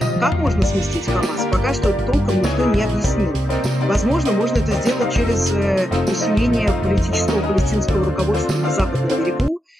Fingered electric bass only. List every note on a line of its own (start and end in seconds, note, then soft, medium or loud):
0.16 0.27 F3 loud
0.47 0.58 F1 loud
0.62 0.95 G1 loud
1.07 1.19 A#1 medium
1.53 1.75 G1 loud
1.99 2.10 G1 loud
2.13 2.35 G2 loud
2.43 2.65 C#2 loud
2.74 2.96 A#1 loud
3.04 3.26 C2 loud
3.34 3.56 C2 loud
3.64 3.86 C3 loud
4.10 4.21 C2 medium
4.56 4.78 D2 medium
5.16 5.71 F1 loud
5.91 6.02 F1 medium
6.38 6.59 A1 medium
6.82 6.99 F1 loud
6.98 7.28 F2 medium
7.28 7.50 D#2 loud
7.58 7.80 C2 loud
7.89 8.11 D2 loud
8.18 8.40 D2 loud
8.49 8.71 D3 loud
8.94 9.05 C3 medium
9.40 9.48 C2 medium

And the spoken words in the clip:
Как можно сместить Хамас? Пока что толком никто не объяснил. Возможно, можно это сделать через э, усиление политического палестинского руководства на западном берегу